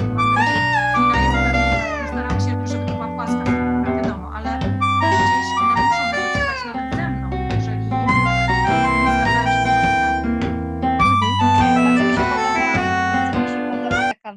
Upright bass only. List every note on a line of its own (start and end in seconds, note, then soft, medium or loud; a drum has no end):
0.00 0.54 A1 medium
0.56 1.12 B1 medium
1.14 1.70 C2 medium
1.72 2.28 D2 medium
2.30 2.86 G2 medium
2.88 3.44 F2 medium
3.46 4.02 E2 medium
4.03 4.60 D2 medium
4.61 5.18 G2 medium
5.19 5.76 F#2 medium
5.77 6.14 E2 medium
6.17 muted upright bass stroke soft
6.35 6.92 D2 medium
6.92 7.49 C2 medium
7.50 8.07 A1 medium
8.09 8.66 B1 loud
8.67 9.23 C2 medium
9.25 9.82 A#1 medium
9.83 10.40 D2 medium
10.41 10.98 E2 medium
11.00 11.56 G2 medium
11.58 12.14 F2 medium
12.16 12.53 D2 medium
12.56 muted upright bass stroke soft
12.75 13.31 F#2 medium